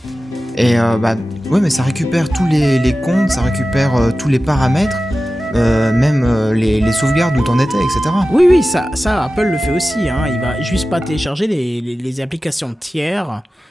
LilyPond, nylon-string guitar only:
\new Staff \with { instrumentName = "Nylon-string guitar" } { \time 2/4 \key c \major \tempo 4 = 106 c8 <c' e' g'>8 g,8 <c' e' g'>8 | g,8 <c' e' g'>8 <g, g''>8 <c' e' g' c''>8 | c4 <c' e' g'>4 | g,4 <c' e' g'>4 |
g,4 <b d' g'>4 | d4 <b d' g'>4 | a,4 <c' e' a'>4 | e,4 <c' e' a'>4 |
f,4 <c' f' a'>4 | a,4 <c' e' a'>4 | }